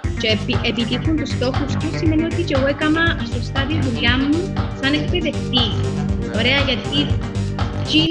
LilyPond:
<<
  \new Staff \with { instrumentName = "String machine" } { \time 4/4 \key g \minor \tempo 4 = 119 <g d' bes' d''>1~ | <g d' bes' d''>1~ | <g d' bes' d''>1~ | <g d' bes' d''>1 | }
  \new Staff \with { instrumentName = "FM electric piano" } { \time 4/4 \key g \minor f'8 r4. r16 f'8. r4 | r1 | r1 | r1 | }
  \new Staff \with { instrumentName = "Acid bass" } { \clef bass \time 4/4 \key g \minor g,16 bes16 g,16 r16 bes,16 r16 c16 d16 a,16 bes16 g,16 r16 bes,16 g,,16 c16 d16 | g,16 bes16 g,16 r16 bes,16 r16 c16 d16 a,16 bes16 g,16 r16 bes,16 g,,16 c16 d16 | g,16 bes16 g,16 r16 bes,16 r16 c16 d16 a,16 bes16 g,16 r16 bes,16 g,,16 c16 d16 | g,16 bes16 g,16 r16 bes,16 r16 c16 d16 a,16 bes16 g,16 r16 bes,16 g,,16 c16 d16 | }
  \new Staff \with { instrumentName = "Analog synth bass" } { \clef bass \time 4/4 \key g \minor r8 g,,8 r8 g,,8 r8 g,,8 r16 g,,16 g,,8 | r8 g,,8 r8 g,,8 r8 g,,8 r16 g,,16 g,,8 | r8 g,,8 r8 g,,8 r8 g,,8 r16 g,,16 g,,8 | r8 g,,8 r8 g,,8 r8 g,,8 r16 g,,16 g,,8 | }
  \new DrumStaff \with { instrumentName = "Drums" } \drummode { \time 4/4 <cymc hh bd>16 hh16 hho16 hh16 <hc hh bd>16 hh16 hho16 hh16 <hh bd>16 hh16 hho16 hh16 <hc hh bd>16 hh16 hho16 hh16 | <hh bd>16 hh16 hho16 hh16 <hc hh bd>16 hh16 hho16 hh16 <hh bd>16 <hc hh>16 <hho bd>16 hh16 <hc hh bd>16 hh16 hho16 hh16 | <hh bd>16 hh16 hho16 hh16 <hc hh bd>16 hh16 hho16 hh16 <hh bd>16 hh16 hho16 hh16 <hc hh bd>16 hh16 hho16 hh16 | <hh bd>16 hh16 hho16 hh16 <hc hh bd>16 hh16 hho16 hh16 <hh bd>16 <hc hh>16 <hho bd>16 hh16 <hc hh bd>16 hh16 hho16 hh16 | }
>>